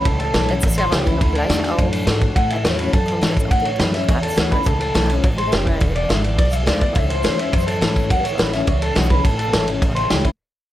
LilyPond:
<<
  \new Staff \with { instrumentName = "Clean electric guitar" } { \time 4/4 \key a \major \tempo 4 = 209 a'8 a'4 r4 c''8 g'8 e'8~ | e'8 d'2. r8 | fis''8 e''8 cis''8 b'8 a'2 | fis''8 cis''8 b'8 e''8 cis''8 a'8 fis'8 b'8 |
a'8 a'4 r4 c''8 g'8 e'8 | r8 d''8 e''8 d''8 d''8 e''8 d''8 d''8 | e''8 c''8 c''8 e''8 c''8 a'4. | fis''8 cis''8 b'8 e''8 cis''8 a'8 fis'8 b'8 |
a'8 a'4 r4 c''8 g'8 e'8 | }
  \new Staff \with { instrumentName = "Steel-string acoustic guitar" } { \time 4/4 \key a \major << { r4 <e a cis' e'>8 <cis' e'>8 r4 <e a cis' e'>8 <cis' e'>8 | r4 <d a d' fis'>8 <d' fis'>8 r4 <d a d' fis'>8 <d' fis'>8 | r4 <e a cis' e'>8 <cis' e'>8 r4 <e a cis' e'>8 <cis' e'>8 | r4 <e a cis' e'>8 <cis' e'>8 r4 <e a cis' e'>8 <cis' e'>8 |
r4 <e a cis' e'>8 <cis' e'>8 r2 | r4 <d gis b e'>8 <b e'>8 r4 <d gis b e'>8 <b e'>8 | r4 <e a cis' e'>8 <cis' e'>8 r4 <e a cis' e'>4 | r4 <e a cis' e'>8 <cis' e'>8 r4 <e a cis' e'>8 <cis' e'>8 |
r4 <e a cis' e'>8 <cis' e'>8 r4 <e a cis' e'>8 <cis' e'>8 | } \\ { a,2 e,2 | d2 a,2 | a,2 e,2 | a,2 e,2 |
a,2 gis,4 fis,4 | e,2 b,2 | a,2 e,2 | a,2 e,2 |
a,2 e,2 | } >> }
  \new Staff \with { instrumentName = "Upright bass" } { \clef bass \time 4/4 \key a \major cis,4 b,,4 a,,4 cis,4 | d,4 e,4 fis,4 gis,4 | a,4 e,4 fis,4 gis,4 | a,4 fis,4 e,4 d,4 |
cis,4 b,,4 a,,4 fis,,4 | e,,4 gis,,4 b,,4 d,4 | cis,4 e,4 fis,4 gis,4 | e,8 r8 a,,4 cis,4 b,,4 |
a,,4 gis,,4 a,,4 cis,4 | }
  \new DrumStaff \with { instrumentName = "Drums" } \drummode { \time 4/4 <bd cymr>8 cymr8 <cymr sn>8 cymr8 <bd cymr>8 cymr8 <cymr sn>8 <bd cymr>8 | <bd cymr>8 cymr8 <cymr sn>8 <cymr sn>8 <bd cymr>8 cymr8 <cymr sn>8 <bd cymr>8 | <bd cymr>8 cymr8 <cymr sn>8 cymr8 <bd cymr>8 cymr8 <cymr sn>8 <bd cymr>8 | <bd cymr>8 cymr8 <cymr sn>8 <cymr sn>8 <bd cymr>8 cymr8 <cymr sn>8 <bd cymr>8 |
<bd cymr>8 cymr8 <cymr sn>8 cymr8 <bd cymr>8 cymr8 <cymr sn>8 <bd cymr>8 | <bd cymr>8 cymr8 <cymr sn>8 cymr8 <bd cymr>8 cymr8 <cymr sn>8 <bd cymr>8 | <bd cymr>8 cymr8 <cymr sn>8 cymr8 <bd cymr>8 cymr8 <cymr sn>8 <bd cymr>8 | <bd cymr>8 cymr8 <cymr sn>8 <cymr sn>8 <bd cymr>8 cymr8 <cymr sn>8 <bd cymr>8 |
<bd cymr>8 cymr8 <cymr sn>8 cymr8 <bd cymr>8 cymr8 <cymr sn>8 <bd cymr>8 | }
>>